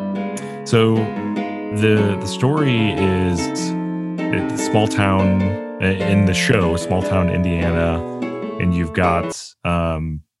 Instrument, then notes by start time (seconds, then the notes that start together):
nylon-string guitar
Already playing: G2 G3 B3 E4
0.15 G#3 B3 F4
0.35 C#3
0.95 G#3 B3 F4
1.16 G#2
1.36 G#3 B3 F4
1.96 F#3 C#4 E4 A4
2.57 C#4 E4 A4
2.77 C#3
2.97 C#4 E4 A4
3.38 C4 D#4 A4
3.57 F3
4.18 C4 D#4 A4
4.38 C3
4.58 C4 D#4 A4
5.19 A#3 D4 A4 C5
5.40 D4 A4 C5
6.00 F3 D4 A4 C5
6.61 B3 D4 G#4
6.81 E3
7.01 B3 D4 G#4
7.61 B2 B3 D4 G#4
8.22 E4 G#4 C#5
8.42 A3
9.03 E4 G#4 C#5
9.23 E3